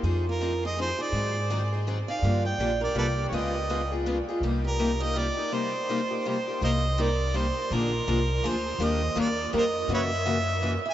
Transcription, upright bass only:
X:1
M:3/4
L:1/8
Q:"Swing" 1/4=164
K:Cm
V:1 name="Upright bass" clef=bass
F,,6 | A,,6 | G,,2 B,,,2 C,,2 | _D,,6 |
C,,6 | z6 | C,,6 | B,,,2 C,,2 D,,2 |
E,,2 E,,2 F,,2 | ^F,,6 |]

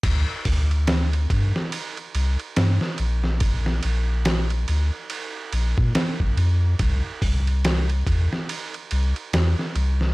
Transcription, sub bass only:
X:1
M:4/4
L:1/16
Q:"Swing 16ths" 1/4=71
K:Bblyd
V:1 name="Sub bass" clef=bass
D,, z D,,4 G,, z3 C,, z G,, z B,,,2- | B,,,2 B,,,4 D,, z3 B,,, B,, z B,,, F,,2 | C,, z C,,4 E,, z3 C,, z E,, z C,,2 |]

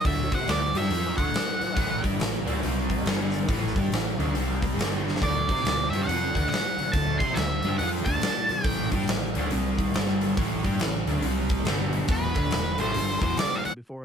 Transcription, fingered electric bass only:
X:1
M:4/4
L:1/8
Q:"Swing" 1/4=140
K:D
V:1 name="Fingered electric bass" clef=bass
D,, =C, D,, G,, =F,, D,, z2 | A,,, G,, A,,, D,, =C,,2 G,,,2 | A,,, G,, A,,, D,, =C,,2 G,,,2 | D,, =C, D,, G,, =F,, D,, z2 |
D,, =C, D,, G,, =F,, D,, z2 | A,,, G,, A,,, D,, =C,,2 G,,,2 | A,,, G,, A,,, D,, =C,,2 G,,,2 | E,,, D,, E,,, A,,, G,,, E,,, z2 |]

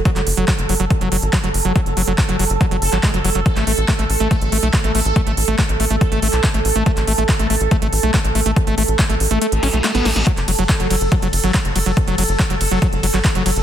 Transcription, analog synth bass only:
X:1
M:4/4
L:1/16
Q:1/4=141
K:F#m
V:1 name="Analog synth bass" clef=bass
z F,,, F,,, F,,, z F,,, F,,, F,,, z F,,, F,,, G,,, z F,,, F,,, F,,, | z F,,, F,,, F,,, z F,,, F,,, F,,, z F,,, F,,, G,,, z F,,, F,,, F,,, | z A,,, A,,, A,,, z A,,, A,,, A,,, z A,,, A,,, B,,, z A,,, A,,, A,,, | z A,,, A,,, A,,, z A,,, A,,, A,,, z A,,, A,,, B,,, z A,,, A,,, A,,, |
z A,,, A,,, A,,, z A,,, A,,, A,,, z A,,, A,,, B,,, z A,,, A,,, A,,, | z A,,, A,,, A,,, z A,,, A,,, A,,, z A,,, A,,, B,,, z A,,, A,,, A,,, | z F,,, F,,, F,,, z F,,, F,,, F,,, z F,,, F,,, G,,, z F,,, F,,, F,,, | z F,,, F,,, F,,, z F,,, F,,, F,,, z F,,, F,,, G,,, z F,,, F,,, F,,, |]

